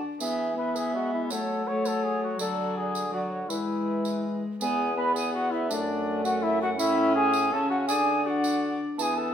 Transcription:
0.20 bassoon E3, viola B3, cornet G#4, recorder E5, tambourine
0.56 viola B3, cornet B4, recorder E5
0.76 cornet G#4, tambourine
0.94 bassoon G#3, cornet F#4
1.13 cornet E4
1.30 bassoon F#3, viola A3, cornet A4, recorder C#5, tambourine
1.65 viola A3, recorder C#5, cornet C#5
1.85 cornet A4, tambourine
2.04 cornet G#4
2.23 cornet F#4
2.39 bassoon D3, viola F#3, cornet A4, recorder D5, tambourine
2.77 cornet G#4
2.95 tambourine
3.13 viola F#3, cornet F#4, recorder D5
3.30 recorder C#5
3.49 bassoon E3, viola G#3, cornet E4, recorder B4, tambourine
4.05 tambourine
4.61 bassoon E2, viola B3, cornet G#4, recorder G#5, tambourine
4.97 viola B3, cornet B4, recorder B5
5.15 cornet G#4, recorder G#5, tambourine
5.34 cornet F#4, recorder F#5
5.51 cornet E4, recorder E5
5.69 bassoon F#2, viola A3, cornet D4, recorder E5, tambourine
5.74 recorder D5
6.25 cornet F#4, recorder F#5, tambourine
6.43 cornet E4, recorder E5
6.62 cornet F#4, recorder F#5
6.79 bassoon A2, viola C#4, cornet E4, recorder E5, tambourine
7.15 cornet G#4, recorder G#5
7.34 tambourine
7.53 bassoon C#3, viola C#4, cornet A4, recorder A5
7.70 cornet F#4, recorder F#5
7.88 bassoon D3, viola D4, cornet G#4, recorder G#5, tambourine
8.26 viola D4, cornet F#4, recorder F#5
8.44 tambourine
8.98 bassoon E3, viola B3, cornet G#4, recorder A5, tambourine
9.02 recorder G#5
9.17 cornet A4, recorder A5

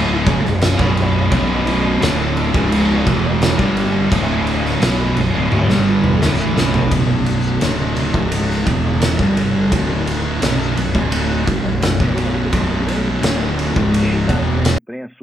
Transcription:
Already playing: fingered electric bass D1, distorted electric guitar D2 A2 D3
0.26 fingered electric bass F#1, distorted electric guitar F#2 C#3, kick, crash
0.44 fingered electric bass B0, distorted electric guitar B1 F#2, snare
0.61 snare, crash
0.78 fingered electric bass B0, distorted electric guitar B1 F#2 B2, kick
0.97 crash
1.31 fingered electric bass B0, distorted electric guitar B1 F#2 B2, kick, crash
1.67 crash
2.01 fingered electric bass D1, distorted electric guitar D2 A2 D3, snare, crash
2.37 crash
2.53 fingered electric bass C#1, distorted electric guitar C#2 G#2 C#3, kick
2.72 crash
3.06 fingered electric bass E1, distorted electric guitar E2 B2 E3, kick, crash
3.42 snare, crash
3.58 fingered electric bass G1, distorted electric guitar G2 D3 G3, kick
3.77 crash
4.11 fingered electric bass D1, distorted electric guitar D2 A2 D3, kick, crash
4.47 crash
4.65 snare
4.81 fingered electric bass B0, distorted electric guitar B1 F#2 B2, snare, crash
5.16 fingered electric bass B0, distorted electric guitar B1 F#2, crash
5.34 fingered electric bass D1, distorted electric guitar D2 A2
5.51 fingered electric bass D1, distorted electric guitar D2 A2, high tom
5.69 fingered electric bass G1, distorted electric guitar G2 D3 G3, snare
6.04 mid tom
6.22 fingered electric bass D1, distorted electric guitar D2 A2, snare
6.39 fingered electric bass A1, distorted electric guitar A2 E3
6.56 fingered electric bass B0, distorted electric guitar B1 F#2 B2, snare
6.74 floor tom
6.91 fingered electric bass B0, distorted electric guitar B1 F#2 B2, kick, ride
7.26 ride
7.61 fingered electric bass D1, distorted electric guitar D2 A2 D3, snare, ride
7.96 ride
8.13 fingered electric bass C#1, distorted electric guitar C#2 G#2 C#3, kick
8.32 ride
8.51 snare
8.66 fingered electric bass E1, distorted electric guitar E2 B2 E3, kick, ride
9.02 snare, ride
9.19 fingered electric bass G1, distorted electric guitar G2 D3 G3, kick
9.37 ride
9.72 fingered electric bass D1, distorted electric guitar D2 A2 D3, kick, ride
10.07 ride
10.41 fingered electric bass B0, distorted electric guitar B1 F#2 B2, snare, ride
10.77 fingered electric bass B0, distorted electric guitar B1 F#2, ride
10.94 fingered electric bass D1, distorted electric guitar D2 A2 D3, kick
11.12 ride
11.46 fingered electric bass F#1, distorted electric guitar F#2 C#3, kick, ride
11.64 fingered electric bass B0, distorted electric guitar B1 F#2
11.82 snare, ride
11.99 fingered electric bass B0, distorted electric guitar B1 F#2 B2, kick
12.18 ride
12.52 fingered electric bass B0, distorted electric guitar B1 F#2 B2, kick, ride
12.88 ride
13.22 fingered electric bass D1, distorted electric guitar D2 A2 D3, snare, ride
13.59 ride
13.75 fingered electric bass C#1, distorted electric guitar C#2 G#2 C#3, kick
13.94 ride
14.28 fingered electric bass E1, distorted electric guitar E2 B2 E3, kick, ride
14.65 snare, ride

